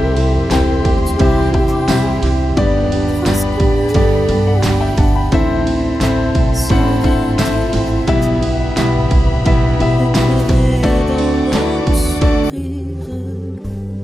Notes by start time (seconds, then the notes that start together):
Already playing: C2 C3 E3 G3 C4 E4 G4 C5 E5 C6
0.16 G3 E4 G4, ride
0.50 C2 E3 G3 C4 E4 G4 C5 G5, snare, ride, tambourine
0.84 D2 G3 E4 G4, kick, ride
1.18 C2 C3 E3 G3 C4 E4 G4 C5 E5, kick, ride
1.53 C3 G3 C4 E4 G4 C5 G5, kick, ride
1.88 C2 E3 G3 C4 E4 G4 C5 E5, snare, ride, tambourine
2.22 C2 G3 E4 G4, snare, open hi-hat, ride
2.57 G1 G2 D3 G3 B3 D4 G4 B4 D5 B5, kick, ride
2.91 G3 B3 D4 G4, ride
3.25 G1 G3 B3 D4 G4 B4 D5, snare, ride, tambourine
3.60 A1 G3 B3 D4 G4, kick, ride
3.94 G1 G2 D3 G3 B3 D4 G4 B4 D5, kick, ride
4.29 G2 G3 B3 D4 G4, ride
4.46 D5 F#5
4.63 G1 G3 B3 D4 G4, snare, ride, tambourine
4.81 E5 G5
4.97 G1 G3 B3 D4 G4 F#5 A5, kick, snare, open hi-hat, ride
5.15 G5 B5
5.31 A1 A2 E3 A3 C4 E4 A4 C5 E5 C6, kick, ride
5.66 A3 C4 E4, ride
6.00 A1 E3 A3 C4 E4 A4 C5 E5, snare, ride, tambourine
6.35 B1 A3 C4 E4, kick, ride
6.69 A1 A2 E3 A3 C4 E4 A4 C5 F#5, kick, ride
7.03 A2 A3 C4 E4 A4 C5 F#5, kick, ride
7.38 A1 E3 A3 C4 E4 A4 C5 E5, snare, ride, tambourine
7.73 A1 A3 C4 E4, snare, open hi-hat, ride
8.07 B1 B2 E3 G3 B3 E4 G4 B4 E5 B5, kick, ride
8.41 G3 B3 E4, ride
8.76 B1 E3 G3 B3 E4 G4 B4 E5, snare, ride, tambourine
9.11 C2 G3 B3 E4, kick, ride
9.45 B1 B2 E3 G3 B3 E4 G4 B4 E5, kick, ride
9.79 B2 G3 B3 E4 G4 B4 E5, ride
10.13 B1 E3 G3 B3 E4 F#4 B4 E5, snare, ride, tambourine
10.22 G4
10.48 B1 G3 B3 E4, kick, snare, open hi-hat, ride
10.83 D2 D3 A3 D4 F#4 A4 D5 F#5 D6, kick, ride
11.17 A3 D4 F#4, ride
11.51 D2 D3 A3 D4 F#4 A4 B4, snare, ride, tambourine
11.86 E2 A3 D4 F#4, kick, ride
12.20 D2 D3 A3 D4 F#4 A4 D5, kick, ride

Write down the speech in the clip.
toi et moi, presque nus, heureux, sans rien dire éclairé d'un même sourire.